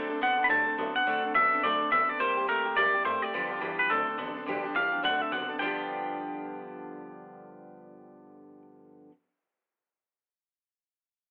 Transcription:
Already playing: D3 F#3 A3
0.10 A2 C4 D4 A4
0.20 F#2 D3 F#3 B3 C4 D4 A4 F#5
0.38 D2 C4 D4 A4
0.44 B5
0.49 G2 D3 F#3 A3 C4 D4 A4 A5
0.66 C4 D4 A4
0.78 A2 D3 F#3 B3 C4 D4 A4
0.95 C4 D4 A4 F#5, muted upright bass stroke
1.06 A2 D3 F#3 A3 C4 D4 A4
1.24 F#2 C4 D4 A4
1.34 D2 D3 F#3 B3 C4 D4 A4 E5
1.52 C4 D4 A4, muted upright bass stroke
1.63 A2 D3 F#3 A3 C4 D4 A4 D5
1.80 C4 D4 A4, muted upright bass stroke
1.91 D2 D3 F#3 B3 C4 D4 A4 E5
2.09 C4 D4 A4 D5, muted upright bass stroke
2.19 C2 C3 G3 A#3 E4 G4 C5
2.37 G2 A#3 E4 G4
2.47 E2 C3 G3 A3 A#3 E4 G4 A#4
2.65 C2 A#3 E4 G4
2.76 F2 C3 G3 A#3 E4 G4 D5
2.94 A#3 E4 G4, muted upright bass stroke
3.04 G2 C3 G3 A3 A#3 E4 G4 C5
3.22 A#3 E4 G4 D5, muted upright bass stroke
3.33 G1 G2 D3 F3 B3 F4 G4
3.50 B1 F3 B3 F4 G4
3.60 E2 G2 E3 F3 B3 F4 G4
3.78 F3 B3 F4 G4 B4, muted upright bass stroke
3.89 D2 D3 F#3 A3 C4 D4 A4
4.08 C4 D4 A4
4.18 A1 D3 F#3 B3 C4 D4 A4
4.35 C4 D4 A4, muted upright bass stroke
4.46 G1 G2 D3 F3 B3 D4 G4
4.64 F3 B3 D4 G4, muted upright bass stroke
4.74 C2 G2 E3 F3 B3 D4 G4 F5
4.92 F3 B3 D4 G4, muted upright bass stroke
5.02 D2 D3 F#3 A3 C4 D4 A4 F#5
5.21 C4 D4 A4 E5, muted upright bass stroke
5.31 F#1 D3 F#3 B3 C4 D4 A4 F#5
5.49 C4 D4 A4
5.58 G1 G2 D3 F3 B3 G5
5.63 B3 D4 F4 G4

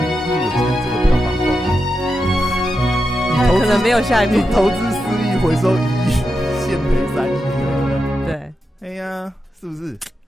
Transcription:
Already playing: D#2 D#3 F#3 D#4 F#4 B4 F#5
0.26 F#3 D#4 F#4 B4
0.40 A#5
0.54 B1 B2 F#3 D#4 F#4 B4 G#5
0.82 F#3 D#4 F#4 B4
1.10 B1 B2 F#5
1.38 F#3 D#4 F#4 B4
1.66 F#1 F#2 A#5
1.94 F#3 C#4 F#4 C#5
2.08 B5
2.22 F#1 F#2 C#6
2.50 F#3 C#4 F#4 C#5
2.65 D#6
2.77 B1 B2 F#3 B3 F#4 D#5 C#6
3.07 F#3 B3 F#4 D#5
3.35 B1 B2 B5
3.64 F#3 B3 F#4 D#5
3.91 A#1 A#2 F#3 C#4 F#4 C#5 D#5
4.35 F5
4.48 F#3 C#4 F#4 C#5 F#5
4.92 G#5
5.05 B1 B2 B3 D#4 G#4 F#5
5.51 F5
5.64 B3 D#4 G#4 D#5
6.23 C#2 C#3 A#3 F#4 A#4 C#5 D#5
6.83 A#3 F#4 A#4 C#5
7.15 B3
7.43 C#2 C#3 C#4 F4 G#4 C#5

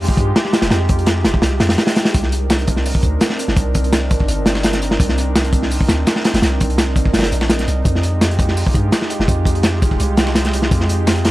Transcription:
Already playing: G#3 D#4 F4 G4
0.00 open hi-hat
0.09 kick
0.17 G2, kick, closed hi-hat
0.36 snare, closed hi-hat
0.45 snare
0.53 snare, closed hi-hat
0.62 F1, snare, closed hi-hat
0.71 F2, snare, closed hi-hat
0.89 kick, closed hi-hat
0.99 closed hi-hat
1.06 snare, closed hi-hat
1.25 F1, snare, closed hi-hat
1.34 kick
1.42 C2, snare, closed hi-hat
1.60 F2, snare, closed hi-hat
1.69 snare, closed hi-hat
1.78 snare, closed hi-hat
1.87 snare, closed hi-hat
1.96 snare, closed hi-hat
2.05 snare, closed hi-hat
2.14 C2 C4 D4 D#4 A#4, kick, closed hi-hat, tambourine
2.23 snare
2.32 closed hi-hat, tambourine
2.50 snare, closed hi-hat, tambourine
2.59 closed hi-hat
2.67 kick, closed hi-hat, tambourine
2.76 snare
2.86 open hi-hat, tambourine
2.95 kick
3.03 D2, kick, closed hi-hat, tambourine
3.21 snare, closed hi-hat, tambourine
3.30 snare
3.39 closed hi-hat, tambourine
3.48 G1, snare
3.56 C2, kick, closed hi-hat, tambourine
3.75 kick, closed hi-hat, tambourine
3.84 closed hi-hat
3.93 snare, closed hi-hat, tambourine
4.11 G1, kick, closed hi-hat, tambourine
4.20 kick, snare
4.28 G1, closed hi-hat, tambourine
4.46 snare, closed hi-hat, tambourine
4.55 snare
4.63 snare, closed hi-hat, tambourine
4.73 snare, closed hi-hat
4.82 closed hi-hat, tambourine
4.91 snare
5.00 C2, kick, closed hi-hat, tambourine
5.09 snare
5.18 closed hi-hat, tambourine
5.36 snare, closed hi-hat, tambourine
5.45 closed hi-hat
5.53 kick, closed hi-hat, tambourine
5.63 snare
5.71 open hi-hat, tambourine
5.81 kick
5.88 D2, snare, closed hi-hat, tambourine
6.07 snare, closed hi-hat, tambourine
6.16 snare
6.24 snare, closed hi-hat, tambourine
6.34 G1, snare, closed hi-hat
6.42 C2, snare, closed hi-hat, tambourine
6.60 kick, closed hi-hat, tambourine
6.70 closed hi-hat
6.78 snare, closed hi-hat, tambourine
6.96 G1, kick, closed hi-hat, tambourine
7.05 kick, snare
7.14 G1, snare, closed hi-hat, tambourine
7.19 snare, closed hi-hat
7.23 snare, closed hi-hat
7.32 A#1, closed hi-hat, tambourine
7.41 snare
7.50 snare, closed hi-hat, tambourine
7.59 snare, closed hi-hat
7.68 C2, closed hi-hat, tambourine
7.85 F2 G#3 F4 G4, kick, closed hi-hat, tambourine
7.95 snare
8.03 closed hi-hat, tambourine
8.21 snare, closed hi-hat, tambourine
8.31 closed hi-hat
8.39 kick, closed hi-hat, tambourine
8.48 snare
8.57 open hi-hat, tambourine
8.67 kick
8.74 G2, kick, closed hi-hat, tambourine
8.92 snare, closed hi-hat, tambourine
9.02 snare
9.10 closed hi-hat, tambourine
9.20 F1, snare
9.28 F2, kick, closed hi-hat, tambourine
9.45 kick, closed hi-hat, tambourine
9.55 closed hi-hat
9.63 snare, closed hi-hat, tambourine
9.82 F1, kick, closed hi-hat, tambourine
9.91 kick, snare
10.00 C2, closed hi-hat, tambourine
10.17 snare, closed hi-hat, tambourine
10.26 snare
10.35 snare, closed hi-hat, tambourine
10.45 snare, closed hi-hat
10.53 closed hi-hat, tambourine
10.62 snare
10.71 F2, kick, closed hi-hat, tambourine
10.80 snare
10.89 closed hi-hat, tambourine
11.07 snare, closed hi-hat, tambourine
11.16 closed hi-hat
11.25 snare, closed hi-hat, tambourine

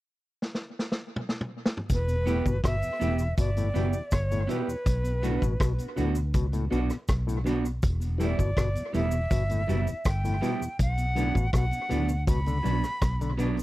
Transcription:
0.42 snare
0.55 snare
0.79 snare
0.92 snare
1.16 mid tom
1.29 snare
1.41 mid tom
1.66 snare
1.77 floor tom
1.90 E1 B4, kick, closed hi-hat, cabasa
2.08 E2 B2, closed hi-hat, cabasa
2.26 A2 E3 G3 B3 E4 G4, closed hi-hat, cabasa
2.45 G1 E2 B2, kick, cabasa
2.64 G1 B2 E5, kick, cross-stick, closed hi-hat, cabasa
2.82 E2 B2, closed hi-hat, cabasa
3.00 E1 A2 E3 G3 B3 E4 G4, closed hi-hat, cabasa
3.19 E2 B2, closed hi-hat, cabasa
3.38 G1 B2 D5, kick, closed hi-hat, cabasa
3.56 E2 A2 B2, closed hi-hat, cabasa
3.74 F#1 B2 E3 G3 B3 E4 G4, closed hi-hat, cabasa
3.93 E2 B2, cabasa
4.11 G1 C#5, kick, cross-stick, closed hi-hat, cabasa
4.31 E2 A2 B2, closed hi-hat, cabasa
4.47 B2 E3 G3 B3 E4 G4 B4, closed hi-hat, cabasa
4.67 E2 B2, cabasa
4.86 B1, kick, closed hi-hat, cabasa
5.04 B2, closed hi-hat, cabasa
5.22 A2 D3 F#3 B3 D4 F#4, closed hi-hat, cabasa
5.42 A1 B2, kick, cabasa
5.60 B1 B2, kick, cross-stick, closed hi-hat, cabasa
5.78 B2, closed hi-hat, cabasa
5.96 D2 A2 D3 F#3 B3 D4 F#4, closed hi-hat, cabasa
6.15 B2, cabasa
6.34 C#2 B2, kick, closed hi-hat, cabasa
6.52 A2 B2, closed hi-hat, cabasa
6.70 B1 B2 D3 F#3 B3 D4 F#4, closed hi-hat, cabasa
6.89 B2, cross-stick, cabasa
7.08 B1, kick, cross-stick, closed hi-hat, cabasa
7.26 A2 B2, closed hi-hat, cabasa
7.44 B2 D3 F#3 B3 D4 F#4, closed hi-hat, cabasa
7.63 B2, closed hi-hat, cabasa
7.83 E1, kick, closed hi-hat, cabasa
8.00 E2 B2, closed hi-hat, cabasa
8.18 A2 E3 G3 B3 E4, closed hi-hat, cabasa
8.24 D5
8.37 G1 E2 B2, kick, cabasa
8.57 G1 B2, kick, cross-stick, closed hi-hat, cabasa
8.74 E2 B2, closed hi-hat, cabasa
8.92 E1 A2 E3 G3 B3 E4 E5, closed hi-hat, cabasa
9.11 E2 B2, cabasa
9.31 G1 B2, kick, closed hi-hat, cabasa
9.49 E2 A2 B2, closed hi-hat, cabasa
9.67 F#1 B2 E3 G3 B3 E4, closed hi-hat, cabasa
9.86 E2 B2, closed hi-hat, cabasa
10.05 G1 G5, kick, cross-stick, closed hi-hat, cabasa
10.23 E2 A2 B2, closed hi-hat, cabasa
10.41 B2 E3 G3 B3 E4, closed hi-hat, cabasa
10.60 E2 B2, cabasa
10.79 B1 F#5, kick, closed hi-hat, cabasa
10.98 B2, closed hi-hat, cabasa
11.15 A2 D3 F#3 B3 D4, closed hi-hat, cabasa
11.34 A1 B2, kick, cabasa
11.53 B1 B2 F#5, kick, cross-stick, closed hi-hat, cabasa
11.71 B2, closed hi-hat, cabasa
11.89 D2 A2 D3 F#3 B3 D4, closed hi-hat, cabasa
12.08 B2, cabasa
12.27 C#2 B2 B5, kick, closed hi-hat, cabasa
12.45 B2 D3, closed hi-hat, cabasa
12.63 B1 B2 D3 F#3 B3 D4, closed hi-hat, cabasa
12.82 B2, cross-stick, cabasa
13.02 B1, kick, cross-stick, closed hi-hat, cabasa
13.19 B2 D3, closed hi-hat, cabasa
13.37 B2 D3 F#3 B3 D4, closed hi-hat, cabasa
13.57 B2, closed hi-hat, cabasa

